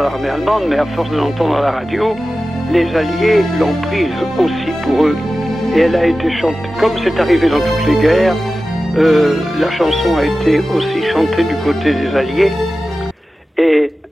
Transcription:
Already playing: A1 G3 E5 G5
0.09 G4 G5
0.28 E4 E5
0.66 A3 C4 C5 E5 G5
1.05 F3
1.43 G3
1.80 F1 A3 F5 A5
2.16 B3 B4
2.35 A3 A4
2.54 C4 C5
2.94 F3 F4 F5 A5
3.33 E4 E5
3.71 D4 D5
4.08 E1 G3 C4 C5 G5
4.67 E4 E5
4.85 C4 C5
5.23 A3 C4 A4
6.35 G1 A#3 E5 A#5
6.55 G5
6.73 F4 F5 A#5
6.92 E4 E5 C6
7.11 G4 G5 A#5
7.30 G5
7.49 A1 A3 C5 F5 A5 C6
7.68 A5
7.88 A4 A5 C6
8.09 F6
8.26 G4 G5 C6
8.46 A5
8.64 D2 F3 F5 A#5
8.84 A#5
9.03 F4 F5 D6
9.22 E4 E5 F6
9.41 F4 F5 D6
9.62 A#5
9.81 C2 G3 A#4 E5 G5 A#5
10.01 G5
10.20 A4 A5 C6
10.42 E6
10.61 G4 G5 C6
10.83 G5
11.01 F2 A3 A4 F5 A5
11.61 G4 G5
11.82 F4 F5
12.23 D2 F3 A4 F5 A5 A#5
12.89 G4 G5

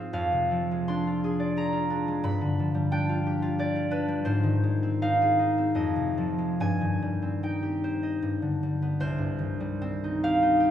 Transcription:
Already playing: G#2 F3 G#3 C4 F4 G#4 C5 D#5 F5
0.13 F2 F5
0.32 C3
0.51 F3
0.71 G#3
0.88 D4 C6
1.07 F4
1.24 G#4
1.40 D5
1.57 G#4 A#5
1.73 F4
1.90 D4
2.08 G#3
2.24 G2 B5
2.41 D3
2.59 F3
2.74 G3
2.92 D4 G5
3.09 F4
3.27 G4
3.42 F4
3.59 G4 D5
3.76 F4
3.91 D4 B4
4.08 G3
4.25 G#2 C5
4.43 D#3
4.64 G#3
4.83 C4
5.02 D#4 F5
5.22 G#4
5.39 D#4
5.58 C4
5.75 F2 D#5
5.96 C3
6.18 F3
6.38 G#3
6.60 G2 G#5
6.81 D#3
7.02 G3
7.22 C4
7.43 D#4 G5
7.63 G4
7.84 C5
8.03 D#5
8.22 G2
8.42 D3
8.63 G3
8.82 B3
9.00 C2 C5
9.18 G2
9.39 D#3
9.60 G3
9.82 C4
10.04 D#4
10.24 G4 F5
10.42 D#4
10.60 G4

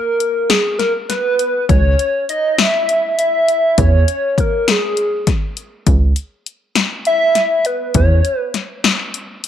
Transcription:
Already playing: A#4
0.20 closed hi-hat
0.50 G#4, snare, closed hi-hat
0.79 A#4, snare, closed hi-hat
1.09 B4, snare, closed hi-hat
1.39 closed hi-hat
1.69 C#2 C#5, kick, closed hi-hat
1.99 closed hi-hat
2.29 D#5, closed hi-hat
2.59 E5, snare, closed hi-hat
2.89 closed hi-hat
3.19 E5, closed hi-hat
3.49 closed hi-hat
3.78 E2 C#5, kick, closed hi-hat
4.08 closed hi-hat
4.38 A#4, kick, closed hi-hat
4.68 G#4, snare, closed hi-hat
4.97 closed hi-hat
5.27 kick, snare, closed hi-hat
5.57 closed hi-hat
5.87 C#2, kick, closed hi-hat
6.16 closed hi-hat
6.46 closed hi-hat
6.75 snare, closed hi-hat
7.05 E5, closed hi-hat
7.35 snare, closed hi-hat
7.65 B4, closed hi-hat
7.94 E2 C#5, kick, closed hi-hat
8.25 closed hi-hat
8.38 B4
8.54 snare, closed hi-hat
8.84 snare, closed hi-hat
9.14 closed hi-hat
9.44 closed hi-hat

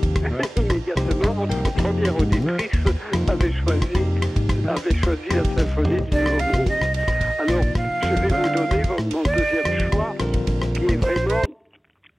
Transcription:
Already playing: C3 F3 A#3 D#4 G4
0.03 D#2, kick, ride
0.16 kick, cross-stick, ride
0.30 C3
0.43 muted fingered electric bass stroke, cross-stick, ride
0.57 A#1, kick, ride
0.70 kick, cross-stick, ride
0.95 C2 C3 F3 A#3 D#4 G4 C5, cross-stick, ride
1.11 kick, ride
1.23 G2 D#5, kick, cross-stick, ride
1.49 C2 C3 F3 A#3 D#4 A#4 G5, ride
1.65 kick, cross-stick, ride
1.75 F2 C3 F3 A#3 D#4 G4, kick, cross-stick, ride
2.05 cross-stick, ride
2.19 G#2, kick, ride
2.32 kick, cross-stick, ride
2.46 F3
2.59 muted fingered electric bass stroke, cross-stick, ride
2.73 D#2, kick, ride
2.86 kick, cross-stick, ride
3.12 F2 C3 F3 A#3 D#4 F4, cross-stick, ride
3.28 muted fingered electric bass stroke, kick, ride
3.41 C2, kick, cross-stick, ride
3.66 F2 C3 F3 A#3 D#4 F4, ride
3.82 kick, cross-stick, ride
3.94 F2 C3 F3 A#3 D#4 G4, kick, cross-stick, ride
4.22 cross-stick, ride
4.36 G#2, kick, ride
4.49 kick, cross-stick, ride
4.64 F3
4.77 muted fingered electric bass stroke, cross-stick, ride
4.90 D#2, kick, ride
5.03 kick, cross-stick, ride
5.30 F2 C3 F3 A#3 D#4 G4 G5, cross-stick, ride
5.45 kick, ride
5.58 C2 D#5, kick, snare
5.83 F2 C3 F3 A#3 D#4 G4, mid tom
5.99 floor tom
6.11 C2 C3 F3 A#3 D#4 G4 D5, kick, ride
6.26 cross-stick
6.39 F5, ride
6.53 C3, kick, cross-stick, ride
6.66 D#5, kick, ride
6.81 C2, cross-stick
6.94 D#5, ride
7.08 A#1, kick, cross-stick, ride
7.21 kick, ride
7.47 A#1 C3 F3 A#3 D#4 F4 D5, cross-stick, ride
7.62 kick, ride
7.75 A#2 F5, kick, cross-stick, ride
7.90 muted fingered electric bass stroke
8.01 F2 D3 G3 C4 F4 A4, cross-stick, ride
8.17 kick, ride
8.30 D3 F5, kick, ride
8.44 cross-stick
8.57 ride
8.71 D#2, kick, cross-stick, ride
8.84 muted fingered electric bass stroke, kick, ride
8.98 A2, cross-stick
9.11 muted fingered electric bass stroke, ride
9.25 D#2 D5, kick, cross-stick, ride
9.38 kick, ride
9.53 muted fingered electric bass stroke
9.64 F2 D3 G3 C4 F4 G4, cross-stick, ride
9.80 kick, ride
9.92 D#2, kick, cross-stick, ride
10.19 A#1 D3 G3 C4 F4 A#4, cross-stick, ride
10.34 kick, ride
10.47 A#1, kick, ride
10.62 cross-stick
10.75 ride
10.89 A#2, kick, cross-stick, ride
11.02 C5, kick, ride
11.16 A#1, cross-stick
11.28 C5, ride

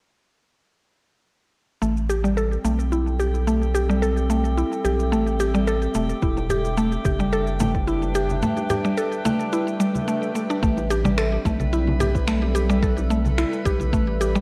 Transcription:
1.82 A1 G3 A3 G4 G5, shaker
1.97 C4, shaker
2.06 G4 A4, shaker
2.24 G3, shaker
2.37 A4, shaker
2.52 shaker
2.64 B1 A3, shaker
2.80 shaker
2.92 E4, shaker
3.07 shaker
3.20 G4, shaker
3.26 E5
3.35 shaker
3.47 A3, shaker
3.62 shaker
3.74 G4, shaker
3.89 G3, shaker
4.02 A4, shaker
4.17 shaker
4.30 A3, shaker
4.45 shaker
4.57 E4, shaker
4.72 shaker
4.85 B1 G4, shaker
5.00 shaker
5.12 A1 A3, shaker
5.27 shaker
5.40 G4, shaker
5.55 G3, shaker
5.67 A4, shaker
5.82 shaker
5.95 E1 A3, shaker
6.09 shaker
6.22 E1 E4, kick, shaker
6.32 D4
6.37 high bongo, shaker
6.49 G4, low conga, shaker
6.65 shaker
6.77 A3, shaker
6.92 shaker
7.05 F#1 G4, kick, high bongo, high conga, shaker
7.20 G3, shaker
7.32 A4, shaker
7.38 B4
7.47 shaker
7.60 A3, high conga, low conga, shaker
7.75 kick, high bongo, shaker
7.87 E4, shaker
8.02 high bongo, shaker
8.15 G4, shaker
8.30 high conga, shaker
8.42 A3, low conga, shaker
8.57 high bongo, shaker
8.70 G4, high bongo, low conga, shaker
8.85 G3, shaker
8.98 A4, shaker
9.12 shaker
9.25 A3, high bongo, high conga, shaker
9.40 shaker
9.53 E4, swell, shaker
9.68 shaker
9.80 G3, shaker
9.95 high conga, shaker
10.08 A3, shaker
10.23 shaker
10.35 A3, shaker
10.50 D4, shaker
10.63 A1 A3 B4 B5, kick, shaker
10.75 C4, high bongo, shaker
10.90 G4, shaker
11.04 G3, high conga, shaker
11.18 A4, finger snap, shaker
11.45 B1 A3, kick, high bongo, shaker
11.60 high conga, shaker
11.66 A4
11.73 E4, shaker
11.88 high conga
12.00 G4, high conga, low conga, shaker
12.15 kick, high bongo, shaker
12.28 A3, finger snap, shaker
12.43 high bongo
12.55 G4, shaker
12.70 G3, shaker
12.83 A4, kick, shaker
12.98 high bongo, shaker
13.10 A3, shaker
13.25 high conga, shaker
13.38 E4, finger snap, shaker
13.53 shaker
13.65 B1 G4, kick, high bongo, shaker
13.80 high conga, shaker
13.93 A1 A3, kick, shaker
14.21 G4, shaker
14.35 G3, shaker

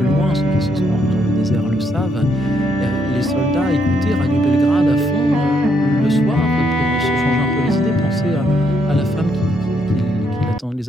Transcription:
0.04 D2 G3 A3 D4 D5
0.29 D4
0.54 A2
0.76 F#3 F#4
1.02 A2
1.26 D4
1.50 A2
1.75 G2
1.97 A2
2.22 C2 G3 C4 E4
2.46 D4
2.70 G2
2.93 E4
3.17 G2
3.27 D4
3.40 D4
3.61 G2 C4
3.86 F#2
4.09 G2
4.30 G2 B3 D4 A4
4.55 D4
4.78 D3
5.00 A4
5.23 D3
5.34 B3
5.45 D4
5.67 D3 G3
5.90 C3
5.99 A3
6.12 D3
6.33 E2 B3 G4 E5
6.58 E4
6.80 B2
7.03 G4
7.25 B2
7.48 E4
7.69 B2 G3
7.95 A2
8.20 B2
8.43 D2 G3 A3 A4 D5
8.69 F#4
8.94 A2
9.16 F#3 A4
9.42 A2
9.66 F#4
9.90 A2
10.15 G2
10.26 B3
10.40 A2

